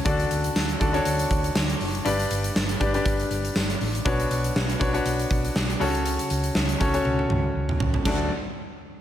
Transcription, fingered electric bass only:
0.06 0.24 D2 loud
0.31 0.49 D2 medium
0.56 0.74 D2 medium
0.81 0.99 D2 loud
1.06 1.24 D2 loud
1.31 1.49 D2 loud
1.56 1.74 D2 medium
1.80 1.99 F#1 medium
2.05 2.23 G1 loud
2.31 2.49 G1 medium
2.55 2.73 G1 medium
2.81 2.99 G1 medium
3.06 3.24 G1 loud
3.30 3.49 G1 medium
3.56 3.74 G1 loud
3.81 3.99 A1 medium
4.06 4.24 B1 loud
4.31 4.49 B1 medium
4.56 4.74 B1 loud
4.81 4.99 B1 loud
5.05 5.23 B1 loud
5.31 5.49 B1 medium
5.56 5.74 B1 medium
5.81 6.17 C#2 loud
6.31 6.49 C#2 medium
6.55 6.73 C#2 loud
6.81 6.99 C#2 loud
7.05 7.23 C#2 loud
7.30 7.48 C#2 loud
7.55 7.73 C#2 medium
7.80 7.98 C#2 medium
8.06 8.29 D2 medium

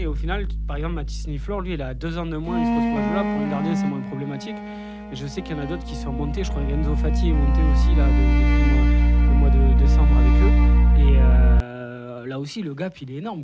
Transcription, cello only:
2.48 2.97 A#3 medium
2.95 3.46 G#3 medium
3.45 3.93 G3 medium
3.92 5.39 G#3 loud
5.38 5.86 C4 medium
5.87 6.37 A#3 medium
6.36 6.86 G#3 medium
6.84 7.34 A#3 medium
7.33 7.83 C4 medium
7.82 9.29 D4 loud
9.28 9.78 A#3 medium
9.76 11.20 D4 medium

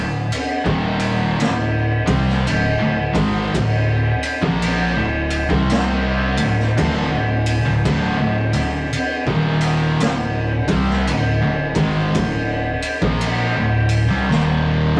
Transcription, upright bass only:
0.00 0.30 D1 medium
0.65 1.35 D#1 loud
1.41 2.04 D1 medium
2.07 2.44 C2 loud
2.48 2.79 D1 medium
2.82 3.13 D1 medium
3.14 3.52 G#1 loud
3.54 4.19 D1 medium
4.42 4.93 A#1 loud
4.97 5.47 D1 medium
5.50 6.34 C2 loud
6.39 6.76 D1 medium
6.78 7.09 D1 loud
7.12 7.62 D1 medium
7.66 7.85 D1 medium
7.85 8.17 D1 loud
8.19 8.51 D1 medium
8.54 8.91 D1 medium
9.27 9.96 D#1 loud
10.01 10.64 D1 medium
10.68 11.05 C2 loud
11.08 11.40 D1 medium
11.43 11.74 D1 medium
11.75 12.12 G#1 loud
12.15 12.79 D1 medium
13.02 13.52 A#1 loud
13.56 14.06 D1 medium
14.11 14.29 C2 loud
14.30 14.94 D#1 loud

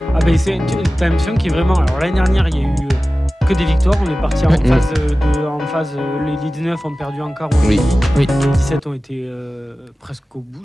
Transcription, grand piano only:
0.21 0.39 E3 medium
0.21 0.39 C#4 medium
0.21 0.39 G#4 loud
0.59 0.77 E3 medium
0.59 0.77 C#4 medium
0.59 0.77 G#4 loud
0.98 1.04 C#4 medium
0.98 1.04 E4 medium
1.11 1.28 E3 loud
1.11 1.28 C#4 medium
1.11 1.29 G#4 loud
1.49 1.67 E3 medium
1.49 1.67 C#4 medium
1.49 1.67 G#4 loud
1.87 2.35 E3 medium
1.87 2.35 C#4 medium
1.87 2.35 G#4 medium
2.65 2.88 G#5 medium
2.90 3.38 E5 medium
3.41 3.71 D#3 loud
3.41 3.71 C#4 medium
3.41 3.71 B4 loud
4.05 4.17 D#3 medium
4.05 4.17 C#4 medium
4.05 4.18 B4 loud
4.31 4.49 D#3 medium
4.31 4.49 C#4 medium
4.31 4.49 C#5 loud
4.70 4.87 D#3 loud
4.70 4.87 C#4 medium
4.70 4.88 B4 loud
5.08 5.14 C#4 medium
5.08 5.14 B4 medium
5.21 5.39 D#3 medium
5.21 5.39 C#4 medium
5.21 5.39 B4 loud
5.59 5.77 D#3 medium
5.59 5.77 C#4 medium
5.59 5.77 B4 loud
5.98 6.45 D#3 medium
5.98 6.45 C#4 medium
5.98 6.45 B4 medium
6.75 6.99 B5 medium
7.01 7.24 G#5 medium
7.26 7.50 E5 medium
7.52 7.63 E3 loud
7.52 7.64 G#3 loud
7.52 7.64 C#4 loud
7.52 7.64 G#4 loud
7.77 7.89 E3 medium
7.77 7.89 G#3 medium
7.77 7.89 C#4 medium
7.77 7.89 G#4 medium
8.03 8.15 E3 loud
8.03 8.15 G#3 medium
8.03 8.15 C#4 medium
8.03 8.15 G#4 loud
8.29 8.76 E3 medium
8.29 8.76 G#3 medium
8.29 8.76 C#4 medium
8.29 8.76 F#4 loud

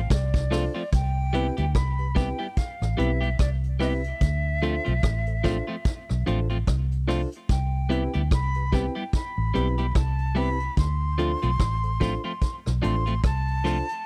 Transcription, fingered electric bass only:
0.11 0.68 C2 loud
0.93 1.50 C2 loud
1.58 1.73 D2 medium
1.76 2.32 C2 medium
2.82 2.97 A1 medium
2.99 3.35 B1 medium
3.40 4.12 C2 medium
4.22 4.78 D2 medium
4.88 5.02 B1 medium
5.04 5.60 A1 medium
6.11 6.25 B1 medium
6.28 6.63 A1 medium
6.68 7.25 C2 loud
7.50 8.07 C2 loud
8.15 8.30 D2 medium
8.32 8.88 C2 medium
9.38 9.53 A1 medium
9.56 9.91 B1 medium
9.96 10.68 C2 loud
10.78 11.34 D2 medium
11.43 11.58 B1 medium
11.60 12.17 A1 medium
12.67 12.82 B1 medium
12.85 13.20 A1 loud
13.24 13.81 C2 medium

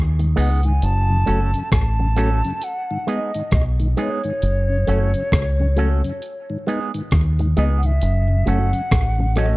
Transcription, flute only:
0.39 0.67 F#5 medium
0.66 0.85 G#5 medium
0.84 1.72 A5 loud
1.73 2.65 A5 medium
2.64 3.10 F#5 medium
3.08 3.53 D#5 medium
3.54 3.64 D#5 medium
4.00 6.64 C#5 medium
7.58 7.64 D#5 medium
7.77 7.88 F#5 medium
7.86 8.49 E5 loud
8.48 9.39 F#5 loud
9.37 9.56 D#5 medium

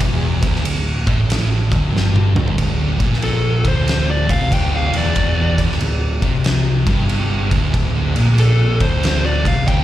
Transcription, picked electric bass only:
0.00 0.38 E1 medium
0.43 0.64 D1 medium
0.66 1.05 D1 medium
1.07 1.68 A1 loud
1.72 1.93 D1 loud
1.94 2.33 G1 medium
2.35 2.56 D1 medium
2.58 2.98 D1 medium
3.00 3.61 A#1 medium
3.65 4.25 D1 loud
4.30 4.50 C2 loud
4.52 4.91 D1 loud
4.93 5.54 E1 medium
5.59 5.79 D1 medium
5.80 6.19 D1 medium
6.23 6.83 C2 medium
6.87 7.47 G1 medium
7.52 7.73 D1 medium
7.74 8.13 D1 medium
8.16 8.77 A#1 medium
8.81 9.41 D1 loud
9.45 9.66 C2 medium
9.68 9.83 D1 loud

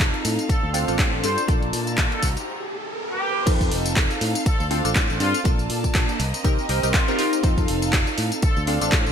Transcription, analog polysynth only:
0.00 0.48 C4 medium
0.00 0.48 D#4 medium
0.00 0.48 F4 medium
0.00 0.48 A4 loud
0.73 0.85 C4 medium
0.73 0.86 D4 medium
0.73 0.86 F4 medium
0.73 0.86 A4 medium
0.88 1.21 C4 medium
0.88 1.21 D4 medium
0.88 1.21 F4 medium
0.88 1.21 A4 medium
1.23 1.41 C4 medium
1.23 1.41 D4 medium
1.23 1.41 F4 medium
1.23 1.41 A4 medium
1.47 2.21 A#3 medium
1.47 2.21 D4 medium
1.47 2.22 F4 medium
1.47 2.22 A4 loud
3.46 4.44 C4 medium
3.46 4.45 D#4 medium
3.46 4.45 F4 medium
3.46 4.45 A4 loud
4.70 4.82 C4 medium
4.70 4.82 D4 medium
4.70 4.82 F4 medium
4.70 4.83 A4 loud
4.84 5.18 C4 medium
4.84 5.18 D4 medium
4.84 5.18 F4 medium
4.84 5.18 A4 medium
5.20 5.38 C4 medium
5.20 5.38 D4 medium
5.20 5.38 F4 medium
5.20 5.38 A4 medium
5.44 6.18 A#3 medium
5.44 6.18 D4 medium
5.44 6.18 F4 medium
5.44 6.19 A4 medium
6.44 6.67 C4 medium
6.44 6.67 D#4 medium
6.44 6.67 G4 medium
6.44 6.67 A#4 loud
6.69 6.80 C4 medium
6.69 6.80 D#4 medium
6.69 6.80 G4 medium
6.69 6.80 A#4 medium
6.83 7.05 C4 medium
6.83 7.05 D#4 medium
6.83 7.05 G4 medium
6.83 7.05 A#4 medium
7.08 7.17 C4 loud
7.08 7.17 D#4 medium
7.08 7.17 G4 medium
7.08 7.17 A#4 loud
7.18 7.41 C4 loud
7.18 7.41 D#4 medium
7.18 7.41 G4 medium
7.18 7.41 A#4 loud
7.43 8.41 C4 medium
7.43 8.41 D#4 medium
7.43 8.42 F4 medium
7.43 8.42 A4 loud
8.67 8.79 C4 medium
8.67 8.79 D4 medium
8.67 8.79 F4 medium
8.67 8.79 A4 loud
8.81 9.11 C4 medium
8.81 9.11 D4 medium
8.81 9.11 F4 medium
8.81 9.11 A4 medium

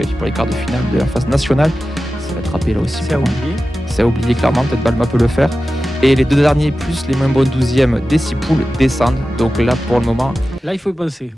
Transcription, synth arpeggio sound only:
0.04 0.19 C#3 medium
0.20 0.32 D#3 medium
0.36 0.43 F3 loud
0.52 0.65 G#3 medium
0.68 0.81 C#4 medium
0.84 0.97 G#3 loud
1.00 1.16 F3 medium
1.17 1.29 D#3 medium
1.33 1.48 C#3 medium
1.49 1.61 D#3 medium
1.65 1.72 F3 loud
1.81 1.94 G#3 medium
1.97 2.10 C#4 medium
2.13 2.26 G#3 loud
2.29 2.45 F3 medium
2.45 2.58 D#3 medium
2.62 2.77 D#3 medium
2.78 2.90 F#3 medium
2.94 3.01 A#3 loud
3.10 3.23 D#4 medium
3.26 3.39 F#4 medium
3.42 3.55 D#4 loud
3.58 3.74 A#3 medium
3.75 3.87 F#3 medium
3.91 4.06 D#3 medium
4.07 4.19 F#3 medium
4.23 4.30 A#3 loud
4.39 4.52 D#4 medium
4.55 4.68 F#4 medium
4.71 4.84 D#4 loud
4.87 5.03 A#3 medium
5.03 5.16 F#3 medium
5.20 5.35 D#3 medium
5.36 5.48 F#3 medium
5.52 5.59 A#3 loud
5.68 5.81 D#4 medium
5.84 5.97 F#4 medium
6.00 6.13 D#4 loud
6.17 6.32 A#3 medium
6.33 6.45 F#3 medium
6.49 6.64 D#3 medium
6.65 6.77 F#3 medium
6.81 6.88 A#3 loud
6.97 7.10 D#4 medium
7.13 7.26 F#4 medium
7.29 7.42 D#4 loud
7.45 7.61 A#3 medium
7.61 7.74 F#3 medium
7.77 7.93 C#3 medium
7.94 8.06 D#3 medium
8.10 8.17 F3 loud
8.26 8.39 G#3 medium
8.42 8.55 C#4 medium
8.58 8.71 G#3 loud
8.74 8.90 F3 medium
8.90 9.03 D#3 medium
9.06 9.22 C#3 medium
9.23 9.35 D#3 medium
9.39 9.46 F3 loud
9.55 9.68 G#3 medium
9.71 9.84 C#4 medium
9.87 10.00 G#3 loud
10.03 10.19 F3 medium
10.20 10.32 D#3 medium
10.36 10.51 D3 medium
10.52 10.58 F3 medium

